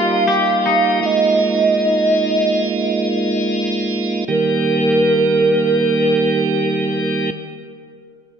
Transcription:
Already playing: G3 A#3 D#4 F4 G4 F5
0.28 G4 F5
0.66 D#4
1.03 G#3 F4 D#5
4.28 D#3 G3 A#3 G4 A#4

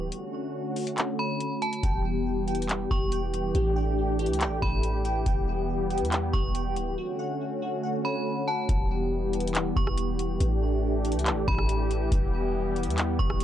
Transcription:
Already playing: D1 G3 B3 G4
0.12 D3 A3 C#4 F#4, closed hi-hat
0.76 closed hi-hat, open hi-hat
0.87 closed hi-hat
0.98 clap, closed hi-hat
1.19 B5
1.40 closed hi-hat
1.62 A5, closed hi-hat
1.73 closed hi-hat
1.83 E1 E3 G3 B3 G4 G5, kick, closed hi-hat
2.48 G5, closed hi-hat
2.55 closed hi-hat
2.62 closed hi-hat
2.69 clap, closed hi-hat
2.91 E1 G4 C#6, kick
3.12 G5, closed hi-hat
3.34 closed hi-hat
3.55 A1 A3 D4 G4, closed hi-hat
3.76 G5
4.19 G4, closed hi-hat
4.26 C#2, closed hi-hat
4.33 closed hi-hat
4.41 G5, clap, closed hi-hat
4.46 A1
4.62 A1 A4 B5, kick
4.83 closed hi-hat
5.05 G5, closed hi-hat
5.26 E1 G3 B3 G5, kick, closed hi-hat
5.90 G5, closed hi-hat
5.98 E2, closed hi-hat
6.05 closed hi-hat
6.12 clap, closed hi-hat
6.33 E1 G4 C#6, kick
6.55 G5, closed hi-hat
6.76 D1, closed hi-hat
6.98 D3 A3 C#4 F#4
7.19 F#5
7.62 F#4
7.83 F#5
8.05 C#5 B5
8.48 F#5 A5
8.69 E1 E3 G3 B3 G4, kick, closed hi-hat
9.33 closed hi-hat
9.40 closed hi-hat
9.47 closed hi-hat
9.55 clap, closed hi-hat
9.76 E1 C#6, kick
9.87 cross-stick
9.98 closed hi-hat
10.19 closed hi-hat
10.40 A1 E3 A3 D4, closed hi-hat
11.05 closed hi-hat
11.12 C#2, closed hi-hat
11.19 closed hi-hat
11.26 clap, closed hi-hat
11.31 A1
11.48 A1 B5, kick
11.58 cross-stick
11.69 closed hi-hat
11.91 closed hi-hat
12.12 E1 G3 B3, kick, closed hi-hat
12.76 closed hi-hat
12.83 E2, closed hi-hat
12.90 closed hi-hat
12.98 clap, closed hi-hat
13.19 E1 C#6, kick
13.30 cross-stick

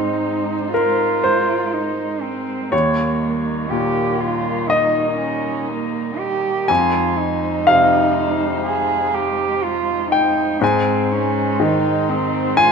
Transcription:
Already playing: G#2 D#3 G#3 C4 D#4 C5
0.73 F4 A#4
1.24 C5
1.73 D#4
2.22 C4
2.70 D#2 A#3 C#5
2.75 G3 D#4 A#4
3.69 A#2 G4
4.20 F4
4.69 D#4 D#5
5.18 C#4
5.70 A#3
6.18 G4
6.68 F2 G#3 D#4 F4 C5 G#5
7.19 D#4
7.67 C3 F5
8.65 G#4
9.14 G4
9.63 F4
10.11 D#4 G5
10.61 G#2 G#3 C4 D#4 C5 G#5
11.12 C#4
11.60 D#3 D#4
12.10 C4
12.57 F4 G#5

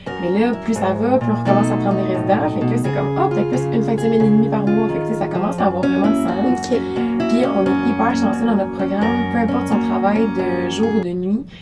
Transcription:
0.06 F#2 A#4
0.53 E4
0.75 G#2
1.21 A#2
1.45 B2 F#3 A3 D#4 A4
1.91 D#4
2.14 A2
2.61 B2
2.84 C#3 G#4
3.31 F4
3.53 C#3
3.98 G#4
4.20 C#3
4.67 F4
4.89 D#3
5.35 F3
5.58 F#2
5.83 C#4
6.04 A#3 E4
6.28 F#2 F#4
6.73 C#4
6.96 F#2 A#3
7.20 E4
7.43 C#4
7.66 F#2 C#4
8.10 A#3
8.33 F#2
8.79 C#4
9.01 F#2 A#4
9.48 C#4
9.71 F#2 A#3
10.16 C#4
10.39 F#2
10.83 G#4

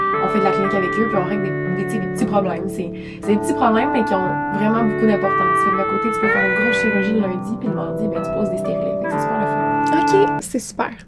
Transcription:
Already playing: C2 G2 E3 G4
0.12 D2 A4
0.63 A2 G4
1.13 D3 F#4
1.65 F#3
2.18 A2
3.23 A2 D4
3.74 C4
4.24 D3
4.74 A3 F#4
5.24 A2 G4
5.73 A4
6.23 C2 B4
6.70 G2
7.20 C3
7.66 E3
8.15 G2 E5
8.64 D5
9.04 E4
9.11 D2 D4
9.59 A2
10.08 D3

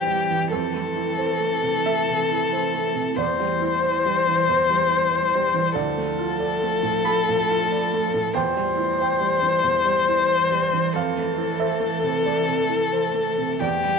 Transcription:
Already playing: E2 E3 G3 C4 E4 G4 C5
0.07 G3
0.31 E3
0.49 F2 A3 A4
0.74 A3
0.96 E4
1.18 C5
1.40 A3
1.62 C3
1.86 A3 E5
2.09 C3
2.32 E4
2.53 C5
2.74 A3
2.95 C3
3.17 E2 E3 G3 E4 C5 D5
3.39 G3
3.62 E4
3.83 C5
4.05 G3
4.27 E3
4.48 E2 C5
4.70 G3
4.91 E4
5.12 C5
5.35 G3
5.54 E3
5.75 D2 F3 A3 F4 A4 D5
5.97 A3
6.19 F4
6.40 D5
6.63 A3
6.83 A2
7.05 A3 B5
7.28 A2
7.37 A5
7.50 F4
7.72 D5
7.93 A3
8.14 A2
8.34 E2 E3 G3 C5 G5
8.38 E3
8.56 G3
8.77 E4
8.99 C5 G5
9.21 G3
9.42 E3
9.63 E2
9.86 G3
10.09 E4
10.29 C5
10.51 G3
10.73 E3
10.95 F2 A3 A4 F5
11.17 A3
11.38 E4
11.60 C5 E5
11.80 A3
12.03 C3
12.25 A3 D5
12.47 C3
12.70 E4
12.93 C5
13.14 A3
13.38 C3
13.61 E2 E3 G3 E4 G4 C5 D5
13.85 G3

